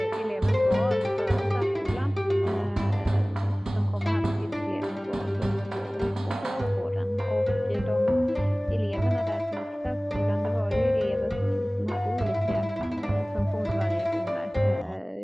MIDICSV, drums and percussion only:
0, 0, Header, 1, 3, 480
1, 0, Start_track
1, 0, Tempo, 589391
1, 1539, Time_signature, 4, 2, 24, 8
1, 12069, End_track
2, 0, Start_track
2, 0, Title_t, "Darbuka"
2, 100, Note_on_c, 9, 63, 82
2, 181, Note_off_c, 9, 63, 0
2, 345, Note_on_c, 9, 64, 89
2, 427, Note_off_c, 9, 64, 0
2, 464, Note_on_c, 9, 62, 27
2, 546, Note_off_c, 9, 62, 0
2, 584, Note_on_c, 9, 64, 75
2, 666, Note_off_c, 9, 64, 0
2, 954, Note_on_c, 9, 62, 29
2, 1035, Note_off_c, 9, 62, 0
2, 1056, Note_on_c, 9, 64, 84
2, 1138, Note_off_c, 9, 64, 0
2, 1307, Note_on_c, 9, 62, 28
2, 1388, Note_off_c, 9, 62, 0
2, 1539, Note_on_c, 9, 64, 81
2, 1621, Note_off_c, 9, 64, 0
2, 1654, Note_on_c, 9, 62, 29
2, 1736, Note_off_c, 9, 62, 0
2, 1780, Note_on_c, 9, 62, 28
2, 1862, Note_off_c, 9, 62, 0
2, 2017, Note_on_c, 9, 63, 72
2, 2099, Note_off_c, 9, 63, 0
2, 2250, Note_on_c, 9, 64, 90
2, 2331, Note_off_c, 9, 64, 0
2, 2378, Note_on_c, 9, 62, 25
2, 2460, Note_off_c, 9, 62, 0
2, 2499, Note_on_c, 9, 64, 92
2, 2581, Note_off_c, 9, 64, 0
2, 2736, Note_on_c, 9, 63, 74
2, 2818, Note_off_c, 9, 63, 0
2, 2862, Note_on_c, 9, 62, 25
2, 2943, Note_off_c, 9, 62, 0
2, 2984, Note_on_c, 9, 64, 87
2, 3066, Note_off_c, 9, 64, 0
2, 3220, Note_on_c, 9, 62, 30
2, 3302, Note_off_c, 9, 62, 0
2, 3450, Note_on_c, 9, 64, 96
2, 3532, Note_off_c, 9, 64, 0
2, 3574, Note_on_c, 9, 62, 32
2, 3655, Note_off_c, 9, 62, 0
2, 3702, Note_on_c, 9, 62, 28
2, 3783, Note_off_c, 9, 62, 0
2, 3935, Note_on_c, 9, 63, 68
2, 4016, Note_off_c, 9, 63, 0
2, 4300, Note_on_c, 9, 62, 26
2, 4381, Note_off_c, 9, 62, 0
2, 4418, Note_on_c, 9, 64, 88
2, 4499, Note_off_c, 9, 64, 0
2, 4544, Note_on_c, 9, 62, 26
2, 4625, Note_off_c, 9, 62, 0
2, 4657, Note_on_c, 9, 63, 70
2, 4738, Note_off_c, 9, 63, 0
2, 4899, Note_on_c, 9, 63, 60
2, 4981, Note_off_c, 9, 63, 0
2, 5018, Note_on_c, 9, 62, 63
2, 5100, Note_off_c, 9, 62, 0
2, 5137, Note_on_c, 9, 63, 84
2, 5219, Note_off_c, 9, 63, 0
2, 5255, Note_on_c, 9, 62, 96
2, 5336, Note_off_c, 9, 62, 0
2, 5379, Note_on_c, 9, 64, 81
2, 5460, Note_off_c, 9, 64, 0
2, 5627, Note_on_c, 9, 62, 26
2, 5708, Note_off_c, 9, 62, 0
2, 5864, Note_on_c, 9, 63, 64
2, 5945, Note_off_c, 9, 63, 0
2, 6094, Note_on_c, 9, 64, 74
2, 6175, Note_off_c, 9, 64, 0
2, 6343, Note_on_c, 9, 64, 75
2, 6424, Note_off_c, 9, 64, 0
2, 6462, Note_on_c, 9, 62, 27
2, 6543, Note_off_c, 9, 62, 0
2, 6579, Note_on_c, 9, 63, 67
2, 6660, Note_off_c, 9, 63, 0
2, 6713, Note_on_c, 9, 62, 27
2, 6794, Note_off_c, 9, 62, 0
2, 6826, Note_on_c, 9, 64, 77
2, 6908, Note_off_c, 9, 64, 0
2, 6955, Note_on_c, 9, 62, 26
2, 7037, Note_off_c, 9, 62, 0
2, 7312, Note_on_c, 9, 64, 77
2, 7394, Note_off_c, 9, 64, 0
2, 7558, Note_on_c, 9, 62, 26
2, 7639, Note_off_c, 9, 62, 0
2, 7789, Note_on_c, 9, 63, 67
2, 7871, Note_off_c, 9, 63, 0
2, 8268, Note_on_c, 9, 64, 78
2, 8349, Note_off_c, 9, 64, 0
2, 8392, Note_on_c, 9, 62, 22
2, 8474, Note_off_c, 9, 62, 0
2, 8508, Note_on_c, 9, 63, 63
2, 8589, Note_off_c, 9, 63, 0
2, 8622, Note_on_c, 9, 62, 21
2, 8704, Note_off_c, 9, 62, 0
2, 8746, Note_on_c, 9, 64, 76
2, 8827, Note_off_c, 9, 64, 0
2, 8866, Note_on_c, 9, 62, 22
2, 8947, Note_off_c, 9, 62, 0
2, 9220, Note_on_c, 9, 64, 77
2, 9302, Note_off_c, 9, 64, 0
2, 9465, Note_on_c, 9, 62, 24
2, 9547, Note_off_c, 9, 62, 0
2, 9704, Note_on_c, 9, 63, 62
2, 9785, Note_off_c, 9, 63, 0
2, 9942, Note_on_c, 9, 64, 91
2, 10023, Note_off_c, 9, 64, 0
2, 10183, Note_on_c, 9, 64, 83
2, 10265, Note_off_c, 9, 64, 0
2, 10319, Note_on_c, 9, 62, 21
2, 10400, Note_off_c, 9, 62, 0
2, 10432, Note_on_c, 9, 63, 63
2, 10514, Note_off_c, 9, 63, 0
2, 10541, Note_on_c, 9, 62, 22
2, 10623, Note_off_c, 9, 62, 0
2, 10657, Note_on_c, 9, 64, 84
2, 10739, Note_off_c, 9, 64, 0
2, 10788, Note_on_c, 9, 62, 23
2, 10870, Note_off_c, 9, 62, 0
2, 11147, Note_on_c, 9, 64, 88
2, 11228, Note_off_c, 9, 64, 0
2, 11283, Note_on_c, 9, 62, 25
2, 11364, Note_off_c, 9, 62, 0
2, 11391, Note_on_c, 9, 62, 26
2, 11473, Note_off_c, 9, 62, 0
2, 11626, Note_on_c, 9, 63, 66
2, 11707, Note_off_c, 9, 63, 0
2, 11862, Note_on_c, 9, 64, 91
2, 11943, Note_off_c, 9, 64, 0
2, 11993, Note_on_c, 9, 62, 24
2, 12069, Note_off_c, 9, 62, 0
2, 12069, End_track
3, 0, Start_track
3, 0, Title_t, "Riq"
3, 104, Note_on_c, 9, 54, 54
3, 185, Note_off_c, 9, 54, 0
3, 342, Note_on_c, 9, 54, 61
3, 423, Note_off_c, 9, 54, 0
3, 464, Note_on_c, 9, 54, 21
3, 546, Note_off_c, 9, 54, 0
3, 582, Note_on_c, 9, 54, 62
3, 663, Note_off_c, 9, 54, 0
3, 820, Note_on_c, 9, 54, 53
3, 901, Note_off_c, 9, 54, 0
3, 941, Note_on_c, 9, 54, 18
3, 1022, Note_off_c, 9, 54, 0
3, 1062, Note_on_c, 9, 54, 63
3, 1143, Note_off_c, 9, 54, 0
3, 1177, Note_on_c, 9, 54, 19
3, 1258, Note_off_c, 9, 54, 0
3, 1303, Note_on_c, 9, 54, 19
3, 1385, Note_off_c, 9, 54, 0
3, 1534, Note_on_c, 9, 54, 65
3, 1615, Note_off_c, 9, 54, 0
3, 1773, Note_on_c, 9, 54, 17
3, 1854, Note_off_c, 9, 54, 0
3, 2011, Note_on_c, 9, 54, 46
3, 2092, Note_off_c, 9, 54, 0
3, 2250, Note_on_c, 9, 54, 70
3, 2331, Note_off_c, 9, 54, 0
3, 2379, Note_on_c, 9, 54, 20
3, 2460, Note_off_c, 9, 54, 0
3, 2502, Note_on_c, 9, 54, 69
3, 2584, Note_off_c, 9, 54, 0
3, 2741, Note_on_c, 9, 54, 50
3, 2822, Note_off_c, 9, 54, 0
3, 2852, Note_on_c, 9, 54, 17
3, 2933, Note_off_c, 9, 54, 0
3, 2980, Note_on_c, 9, 54, 65
3, 3062, Note_off_c, 9, 54, 0
3, 3101, Note_on_c, 9, 54, 16
3, 3182, Note_off_c, 9, 54, 0
3, 3225, Note_on_c, 9, 54, 18
3, 3307, Note_off_c, 9, 54, 0
3, 3459, Note_on_c, 9, 54, 69
3, 3540, Note_off_c, 9, 54, 0
3, 3582, Note_on_c, 9, 54, 16
3, 3663, Note_off_c, 9, 54, 0
3, 3703, Note_on_c, 9, 54, 17
3, 3784, Note_off_c, 9, 54, 0
3, 3941, Note_on_c, 9, 54, 47
3, 4022, Note_off_c, 9, 54, 0
3, 4180, Note_on_c, 9, 54, 65
3, 4261, Note_off_c, 9, 54, 0
3, 4301, Note_on_c, 9, 54, 21
3, 4383, Note_off_c, 9, 54, 0
3, 4413, Note_on_c, 9, 54, 68
3, 4495, Note_off_c, 9, 54, 0
3, 4537, Note_on_c, 9, 54, 20
3, 4618, Note_off_c, 9, 54, 0
3, 4658, Note_on_c, 9, 54, 53
3, 4740, Note_off_c, 9, 54, 0
3, 4780, Note_on_c, 9, 54, 18
3, 4861, Note_off_c, 9, 54, 0
3, 4900, Note_on_c, 9, 54, 57
3, 4981, Note_off_c, 9, 54, 0
3, 5022, Note_on_c, 9, 54, 67
3, 5103, Note_off_c, 9, 54, 0
3, 5140, Note_on_c, 9, 54, 83
3, 5222, Note_off_c, 9, 54, 0
3, 5253, Note_on_c, 9, 54, 87
3, 5334, Note_off_c, 9, 54, 0
3, 12069, End_track
0, 0, End_of_file